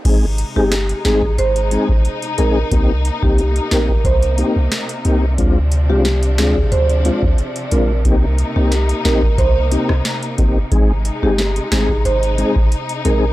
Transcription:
0.05 sub bass G#1, string section C3 G#3 D#4, tonewheel organ G#3 C4 D#4 G#4, kick, closed hi-hat, crash
0.38 closed hi-hat
0.56 sub bass G1, tonewheel organ G#3 C4 D#4 G#4, marimba G4
0.72 snare, closed hi-hat
0.89 closed hi-hat
1.05 sub bass G#1, tonewheel organ G#3 C4 D#4 G#4, marimba G#4, snare, closed hi-hat
1.23 kick
1.38 sub bass G#1, marimba C5, closed hi-hat
1.56 closed hi-hat
1.71 tonewheel organ G#3 C4 D#4 G#4, closed hi-hat
1.89 sub bass G#1, kick
2.05 closed hi-hat
2.22 closed hi-hat
2.38 sub bass A#1, tonewheel organ G#3 C4 D#4 G#4, marimba A#4, closed hi-hat
2.72 sub bass C2, tonewheel organ A#3 C4 D#4 G4, string section A#3, kick, closed hi-hat
3.05 closed hi-hat
3.22 sub bass C2, tonewheel organ A#3 C4 D#4 G4, marimba G4, kick
3.38 closed hi-hat
3.56 closed hi-hat
3.71 sub bass A#1, tonewheel organ A#3 C4 D#4 G4, marimba A#4, snare, closed hi-hat
3.89 kick
4.05 sub bass C2, marimba C5, kick, closed hi-hat
4.23 closed hi-hat
4.38 tonewheel organ A#3 C4 D#4 G4, closed hi-hat
4.56 sub bass C2
4.72 snare, closed hi-hat
4.89 closed hi-hat
5.05 sub bass C2, tonewheel organ A#3 C4 D#4 G4, closed hi-hat
5.38 sub bass D2, string section F3 D4, tonewheel organ G#3 C4 D4 F4, kick, closed hi-hat
5.72 closed hi-hat
5.89 sub bass C2, tonewheel organ G#3 C4 D4 F4, marimba G4
6.05 snare, closed hi-hat
6.23 closed hi-hat
6.38 sub bass D2, tonewheel organ G#3 C4 D4 F4, marimba G#4, snare, closed hi-hat
6.56 kick
6.72 sub bass D2, marimba C5, closed hi-hat
6.90 closed hi-hat
7.05 tonewheel organ G#3 C4 D4 F4, closed hi-hat
7.23 sub bass D2, kick
7.38 closed hi-hat
7.56 closed hi-hat
7.71 sub bass A#1, tonewheel organ G#3 C4 D4 F4, marimba A#4, closed hi-hat
8.05 sub bass C2, tonewheel organ A#3 C4 D#4 G4, string section A#3 D#4, kick, closed hi-hat
8.38 closed hi-hat
8.56 sub bass C2, tonewheel organ A#3 C4 D#4 G4, marimba G4
8.72 snare, closed hi-hat
8.89 closed hi-hat
9.05 sub bass A#1, tonewheel organ A#3 C4 D#4 G4, marimba A#4, snare, closed hi-hat
9.23 kick
9.38 sub bass C2, marimba C5, kick, closed hi-hat
9.72 tonewheel organ A#3 C4 D#4 G4, closed hi-hat
9.89 sub bass C2, cross-stick
10.05 snare, closed hi-hat
10.23 closed hi-hat
10.38 sub bass G1, tonewheel organ A#3 C4 D#4 G4, kick, closed hi-hat
10.71 sub bass G#1, tonewheel organ G#3 C4 D#4 G#4, string section G#3 D#4, kick, closed hi-hat
11.05 closed hi-hat
11.23 sub bass G1, tonewheel organ G#3 C4 D#4 G#4, marimba G4
11.38 snare, closed hi-hat
11.56 closed hi-hat
11.72 sub bass G#1, tonewheel organ G#3 C4 D#4 G#4, marimba G#4, snare, closed hi-hat
11.89 kick
12.05 sub bass G#1, marimba C5, closed hi-hat
12.23 closed hi-hat
12.38 tonewheel organ G#3 C4 D#4 G#4, closed hi-hat
12.56 sub bass G#1, kick
12.72 closed hi-hat
12.89 closed hi-hat
13.05 sub bass A#1, tonewheel organ G#3 C4 D#4 G#4, marimba A#4, closed hi-hat

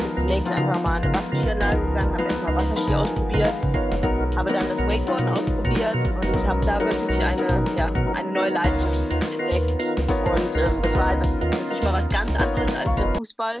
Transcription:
Already playing: analog synth pad D#3 G#3 B3 F4, grand piano F3 B3 D#4 A#4
0.00 clap
0.17 analog synth bass C#2, tonewheel organ B3 D#4 F4 A#4
0.28 open hi-hat
0.45 grand piano F3 B3 D#4 F4, closed hi-hat
0.57 analog synth bass C#3, tonewheel organ B3 D#4 F4 A#4, closed hi-hat
0.74 snare
0.86 analog synth bass C#3, kick, closed hi-hat
1.03 analog synth bass C#3, tonewheel organ B3 D#4 F4 A#4, kick, closed hi-hat
1.14 snare, clap, closed hi-hat
1.31 analog synth bass C#3, tonewheel organ B3 D#4 F4 A#4
1.43 kick, closed hi-hat
1.60 analog synth bass G#1, tonewheel organ B3 D#4 F4 A#4, snare, closed hi-hat
1.72 analog synth bass C#2, grand piano F3 B3 D#4 A#4, kick, closed hi-hat
2.01 kick, closed hi-hat
2.18 grand piano F3 B3 D#4 B4, tonewheel organ B3 D#4 F4 A#4, closed hi-hat
2.30 analog synth bass C#2, snare, clap, closed hi-hat
2.47 analog synth bass C#2, tonewheel organ B3 D#4 F4 A#4
2.59 grand piano A#5, open hi-hat
2.76 grand piano F3 B3 D#4 A#4 B5, closed hi-hat
2.87 analog synth bass C#3, grand piano G#5, kick, closed hi-hat
3.05 snare
3.16 analog synth bass C#3, kick, closed hi-hat
3.34 analog synth bass C#3, tonewheel organ B3 D#4 F4 A#4, grand piano F#5, kick, closed hi-hat
3.45 grand piano F5, snare, clap, closed hi-hat
3.63 analog synth bass C#3, kick
3.74 tonewheel organ B3 D#4 F4 A#4, grand piano C#5, kick, closed hi-hat
3.92 analog synth bass F#1, snare, closed hi-hat
4.03 analog synth bass B1, analog synth pad F#3, grand piano F#3 B3 D#4 A#4, tonewheel organ B3 D#4 F#4 A#4, kick, closed hi-hat
4.32 closed hi-hat
4.49 grand piano F#3 B3 D#4 A#4, tonewheel organ B3 D#4 F#4 A#4, closed hi-hat
4.60 analog synth bass B1, snare, clap, closed hi-hat
4.78 analog synth bass B1, tonewheel organ B3 D#4 F#4 A#4
4.90 open hi-hat
5.07 grand piano F#3 B3 D#4 F4, closed hi-hat
5.18 analog synth bass B2, tonewheel organ B3 D#4 F#4 A#4, closed hi-hat
5.36 snare
5.47 analog synth bass B2, kick, closed hi-hat
5.65 analog synth bass B2, tonewheel organ B3 D#4 F#4 A#4, kick, closed hi-hat
5.76 snare, clap, closed hi-hat
5.93 analog synth bass B2, tonewheel organ B3 D#4 F#4 A#4
6.05 kick, closed hi-hat
6.22 analog synth bass F#1, tonewheel organ B3 D#4 F#4 A#4, snare, closed hi-hat
6.33 analog synth bass B1, grand piano F#3 B3 D#4 A#4, analog synth pad C#4, kick, closed hi-hat
6.62 kick, closed hi-hat, tambourine
6.80 grand piano F#3 B3 D#4 A#4, tonewheel organ B3 D#4 F#4 A#4, closed hi-hat
6.91 analog synth bass B1, snare, clap, closed hi-hat, tambourine
7.08 analog synth bass B1, tonewheel organ B3 D#4 F#4 A#4
7.20 open hi-hat, tambourine
7.38 grand piano F#3 B3 D#4 A#4, closed hi-hat
7.49 analog synth bass B2, kick, closed hi-hat, tambourine
7.66 snare
7.78 analog synth bass B2, kick, closed hi-hat, tambourine
7.95 analog synth bass B2, tonewheel organ B3 D#4 F#4 A#4, kick, closed hi-hat
8.07 grand piano A#5
8.35 tonewheel organ B3 D#4 F#4 A#4
8.63 analog synth bass C#2, analog synth pad D#3 B3 F4 A#4, tonewheel organ B3 D#4 F4 A#4, grand piano B3 D#4 F4 A#4 C#5, kick, closed hi-hat, crash
8.93 closed hi-hat, tambourine
9.10 analog synth bass D#2, tonewheel organ B3 D#4 F4 A#4, closed hi-hat
9.22 snare, clap, closed hi-hat, tambourine
9.39 tonewheel organ B3 D#4 F4 A#4
9.51 analog synth bass D#2, open hi-hat, tambourine
9.68 closed hi-hat
9.79 tonewheel organ B3 D#4 F4 A#4, closed hi-hat, tambourine
9.97 analog synth bass C#2, snare
10.08 grand piano B3 D#4 F4 A#4 C#5, kick, closed hi-hat, tambourine
10.26 analog synth bass B1, tonewheel organ B3 D#4 F4 A#4, kick, closed hi-hat
10.37 snare, clap, closed hi-hat, tambourine
10.55 analog synth bass C#2, tonewheel organ B3 D#4 F4 A#4
10.66 analog synth bass F#1, kick, closed hi-hat, tambourine
10.84 analog synth bass G#1, tonewheel organ B3 D#4 F4 A#4, snare, closed hi-hat
10.95 analog synth bass C#2, grand piano B3 D#4 F4 A#4 D#5, analog synth pad C#4, kick, closed hi-hat
11.24 kick, closed hi-hat, tambourine
11.41 analog synth bass D#2, tonewheel organ B3 D#4 F4 A#4, closed hi-hat
11.53 snare, clap, closed hi-hat, tambourine
11.70 tonewheel organ B3 D#4 F4 A#4
11.82 analog synth bass D#2, open hi-hat, tambourine
11.99 closed hi-hat
12.10 kick, closed hi-hat, tambourine
12.28 analog synth bass C#2, snare
12.39 grand piano B3 D#4 F4 A#4 C#5, kick, closed hi-hat, tambourine
12.57 analog synth bass B1, tonewheel organ B3 D#4 F4 A#4, kick, closed hi-hat
12.68 grand piano C#5 A#5, snare, clap, closed hi-hat, tambourine
12.86 analog synth bass C#2, grand piano F5 C#6, kick
12.97 analog synth bass F1, tonewheel organ B3 D#4 F4 A#4, grand piano D#5 B5, kick, closed hi-hat, tambourine
13.15 analog synth bass F#1, grand piano B4 G#5, snare, closed hi-hat

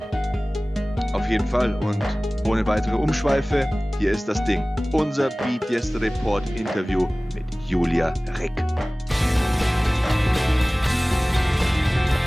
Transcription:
Already playing: synth pluck G#3 A#3 B3, analog synth pad G#3 G#4 A#4 D#5, nylon-string guitar D#5, pan flute D#5
0.12 808-style bass G#1, synth pluck D#4, pan flute F5, nylon-string guitar F#5
0.24 closed hi-hat
0.34 808-style bass G#1, synth pluck G#3, nylon-string guitar F5
0.55 synth pluck G#4, closed hi-hat
0.76 synth pluck G#3, nylon-string guitar D#5, closed hi-hat
0.97 808-style bass G#1, synth pluck A#3, pan flute F#5, nylon-string guitar F#5
1.08 closed hi-hat
1.18 synth pluck G#3, nylon-string guitar F#5
1.39 808-style bass G#1, synth pluck B3, nylon-string guitar F5, cross-stick, closed hi-hat
1.50 closed hi-hat
1.60 synth pluck G#3, nylon-string guitar D#5, closed hi-hat
1.82 808-style bass G#2, synth pluck D#4, nylon-string guitar F5
1.93 closed hi-hat
2.03 808-style bass G#1, synth pluck G#3, nylon-string guitar D#5, clap
2.23 synth pluck G#4, closed hi-hat
2.31 closed hi-hat
2.35 808-style bass B1, closed hi-hat
2.45 808-style bass G#1, synth pluck G#3, nylon-string guitar G#5, closed hi-hat
2.66 synth pluck A#3, nylon-string guitar F#5
2.77 808-style bass G#1, closed hi-hat
2.87 synth pluck G#3, nylon-string guitar F#5
3.08 synth pluck B3, nylon-string guitar F5, cross-stick, closed hi-hat
3.19 closed hi-hat
3.29 synth pluck G#3, pan flute D#5, nylon-string guitar D#5, clap, closed hi-hat
3.51 808-style bass G#1, synth pluck D#4, pan flute F5, nylon-string guitar F#5
3.62 closed hi-hat
3.71 808-style bass G#1, synth pluck G#3, nylon-string guitar F5
3.93 synth pluck G#4, closed hi-hat
4.14 synth pluck G#3, nylon-string guitar D#5, closed hi-hat
4.35 808-style bass G#1, synth pluck A#3, nylon-string guitar F#5, pan flute F#5
4.46 closed hi-hat
4.56 synth pluck G#3, nylon-string guitar F#5
4.77 808-style bass G#1, synth pluck B3, nylon-string guitar F5, cross-stick, closed hi-hat
4.84 closed hi-hat
4.91 closed hi-hat
4.98 synth pluck G#3, nylon-string guitar D#5, closed hi-hat
5.19 synth pluck D#4, pan flute D#5, nylon-string guitar F5
5.31 closed hi-hat
5.40 synth pluck G#3, nylon-string guitar D#5, clap
5.61 synth pluck G#4, pan flute B4, cross-stick, closed hi-hat, open hi-hat
5.67 closed hi-hat
5.73 closed hi-hat
5.78 closed hi-hat
5.83 808-style bass D#1, nylon-string guitar D#4, closed hi-hat, downlifter
6.04 nylon-string guitar F#4
6.15 808-style bass F#1, closed hi-hat
6.25 nylon-string guitar F#4
6.46 nylon-string guitar F4, closed hi-hat
6.57 closed hi-hat
6.67 nylon-string guitar D#4, clap, closed hi-hat
6.88 808-style bass D#1, nylon-string guitar F#4
7.00 closed hi-hat
7.10 808-style bass D#1, nylon-string guitar F4
7.31 closed hi-hat
7.52 nylon-string guitar D#4, closed hi-hat
7.73 808-style bass D#1, nylon-string guitar F#4
7.84 closed hi-hat
7.95 nylon-string guitar F#4
8.15 808-style bass D#1, nylon-string guitar F4, closed hi-hat
8.27 closed hi-hat
8.36 nylon-string guitar D#4, closed hi-hat
8.58 808-style bass D#2, nylon-string guitar F#4
8.69 closed hi-hat
8.79 808-style bass D#1, nylon-string guitar D#4, clap
9.00 closed hi-hat
9.07 closed hi-hat
9.11 808-style bass F#1, closed hi-hat
9.21 808-style bass B1, nylon-string guitar B3, closed hi-hat
9.42 nylon-string guitar F#4
9.53 808-style bass B1, closed hi-hat
9.63 nylon-string guitar F#4
9.84 nylon-string guitar F4, closed hi-hat
9.95 closed hi-hat
10.05 nylon-string guitar D#4, clap, closed hi-hat
10.26 808-style bass B1, nylon-string guitar F#4
10.38 closed hi-hat
10.48 808-style bass B1, nylon-string guitar D#4
10.69 closed hi-hat
10.90 nylon-string guitar B3, closed hi-hat
11.11 808-style bass B1, nylon-string guitar F#4
11.22 closed hi-hat
11.32 nylon-string guitar F#4
11.53 808-style bass B1, nylon-string guitar F4, closed hi-hat
11.60 closed hi-hat
11.67 closed hi-hat
11.74 nylon-string guitar D#4, closed hi-hat
11.86 808-style bass B2
11.96 808-style bass B1, nylon-string guitar F#4
12.07 closed hi-hat

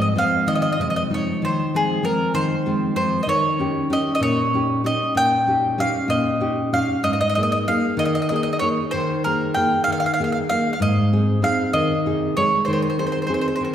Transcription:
Already playing: nylon-string guitar G#2 F3 G#3 C4
0.02 mandolin D#5
0.16 nylon-string guitar F3 G#3 C4, mandolin F5
0.47 nylon-string guitar D#3, mandolin D#5
0.55 mandolin D#5
0.62 mandolin D#5
0.72 mandolin D#5
0.79 nylon-string guitar C3 F3 G#3, mandolin D#5
0.90 mandolin D#5
0.96 mandolin D#5
1.10 nylon-string guitar F3 G#3 D#4
1.14 mandolin C#5
1.42 nylon-string guitar D#3, mandolin C5
1.74 nylon-string guitar F3 G#3 C4, mandolin G#4
2.03 nylon-string guitar F3 G#3 C4, mandolin A#4
2.34 nylon-string guitar D#3, mandolin C5
2.66 nylon-string guitar F3 G#3 C4
2.96 nylon-string guitar F3 G#3 C4, mandolin C5
3.23 nylon-string guitar D#3, mandolin D#5
3.29 mandolin C#5
3.59 nylon-string guitar C#4 D#4 G4
3.90 nylon-string guitar C#4 D#4 G4, mandolin D#5
4.15 mandolin D#5
4.20 nylon-string guitar A#2, mandolin C#5
4.54 nylon-string guitar C#4 D#4 G4
4.84 nylon-string guitar C#4 D#4 G4, mandolin D#5
5.15 nylon-string guitar A#2, mandolin G5
5.47 nylon-string guitar C#4 D#4 G4
5.78 nylon-string guitar C#4 D#4 G4, mandolin F5
6.08 nylon-string guitar A#2, mandolin D#5
6.40 nylon-string guitar C#4 D#4 G4
6.73 nylon-string guitar C#4 D#4 G4, mandolin F5
7.03 nylon-string guitar G#2, mandolin D#5
7.13 mandolin D#5
7.21 mandolin D#5
7.29 mandolin D#5
7.35 nylon-string guitar A#3 D#4 G#4, mandolin D#5
7.43 mandolin D#5
7.52 mandolin D#5
7.68 nylon-string guitar A#3 D#4 G#4, mandolin F5
7.97 nylon-string guitar D#3, mandolin D#5
8.05 mandolin D#5
8.15 mandolin D#5
8.22 mandolin D#5
8.29 nylon-string guitar A#3 D#4 G#4, mandolin D#5
8.36 mandolin D#5
8.43 mandolin D#5
8.53 mandolin D#5
8.59 nylon-string guitar A#3 D#4 G#4, mandolin C#5
8.91 nylon-string guitar D#3, mandolin C5
9.24 nylon-string guitar A#3 D#4 G#4, mandolin A#4
9.54 nylon-string guitar A#3 D#4 G#4, mandolin G5
9.84 nylon-string guitar D#3, mandolin F5
9.92 mandolin F5
10.00 mandolin F5
10.06 mandolin F5
10.14 mandolin F5
10.20 nylon-string guitar A#3 D#4 G#4
10.24 mandolin F5
10.32 mandolin F5
10.49 nylon-string guitar A#3 D#4 G#4, mandolin F5
10.73 mandolin F5
10.80 nylon-string guitar G#2, mandolin D#5
11.13 nylon-string guitar C4 D#4 G#4
11.42 nylon-string guitar C4 D#4 G#4, mandolin F5
11.73 nylon-string guitar D#3, mandolin D#5
12.06 nylon-string guitar C3 D#4 G#4
12.37 nylon-string guitar G#3 D#4 G#4, mandolin C#5
12.65 nylon-string guitar D#3, mandolin C5
12.73 mandolin C5
12.82 mandolin C5
12.90 mandolin C5
12.98 nylon-string guitar C4 D#4 G#4, mandolin C5
13.07 mandolin C5
13.12 mandolin C5
13.22 mandolin C5
13.27 nylon-string guitar C4 D#4 G#4, mandolin C5
13.34 mandolin C5
13.41 mandolin C5
13.48 mandolin C5
13.56 mandolin C5
13.61 nylon-string guitar D#3, mandolin C5

